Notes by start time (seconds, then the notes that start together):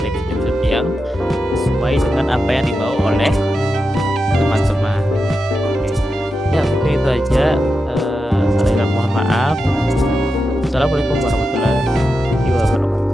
Already playing: F2 B4
0.14 A4
0.31 A3 C4 F4 A4
0.36 C5
0.72 A3 C4 F4 A4
1.14 F#2 B4
1.52 C4 D4 F#4 A4
1.74 C5
1.90 C4 D4 F#4 A4 D5
2.12 E5
2.32 G2 F5
2.71 A3 D4 G4 A4 E5
2.93 D5
3.12 A3 D4 G4 A4 B4
3.35 D5
3.54 C2 E5
3.74 G5
3.94 C4 E4 G4 B4 B5
4.16 G5
4.33 C4 E4 G4 B4 F5
4.55 E5
4.75 A1 D5
4.96 C5
5.10 C4 E4 G4 A4
5.15 E5
5.50 C4 E4 G4 A4
5.55 D5
5.75 C5
5.92 G1 D5
6.12 F5
6.31 D4 F4 G4 B4 G5
6.53 E5
6.64 D5
6.71 D4 F4 G4 B4
6.93 D5
7.14 C2 C5
7.52 C4 E4 G4 B4
7.94 C4 E4 G4 B4
8.34 F2 C5
8.75 A3 C4 F4 A4 F5
9.09 A#5
9.16 A3 C4 F4 A4 A5
9.49 G5
9.57 A#1 F5
9.88 C#5
9.95 A#3 C#4 F4 A#4
10.00 C#5
10.34 A#3 C#4 F4 A#4
10.75 A#1 D5
11.12 A#3 D4 F4 G4 F5
11.54 A#3 D4 F4 G4 A5
11.86 G5
11.95 C2 E5
12.25 F5
12.31 G3 C4 E4 G4
12.35 G5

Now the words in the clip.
episode-episode yang sesuai dengan apa yang dimau oleh teman-teman oke ya mungkin itu aja uh, saya mohon maaf assalamualaikum warahmatullahi wabarakatuh